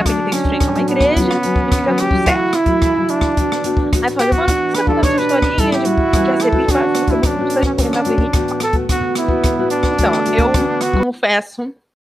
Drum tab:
HH |x-x-xxx-x-x-x-x-|x-xxx-x-x-x-xxxx|x-x-xxx-x-x-x-x-|x-xxx-x-x-x-xxxx|
SD |r-r-r--r-r--r-r-|r-r-r--r-r--r-r-|r-r-r--r-r--r-r-|r-r-r--r-r--r-r-|
BD |o--oo--oo--oo--o|o--oo--oo--oo--o|o--oo--oo--oo--o|o--oo--oo--oo--o|

HH |x-x-x-x-x-xxx-x-|
SD |r-r-r--r-r--r-r-|
BD |o--oo--oo--oo--o|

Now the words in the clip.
a penitência frente a uma igreja e fica tudo certo. Aí fala, Giovana, por que você está contando essa historinha de, de arcebispo? Ele falou que é muito importante para o Reinaldo Henrique. Então, eu confesso,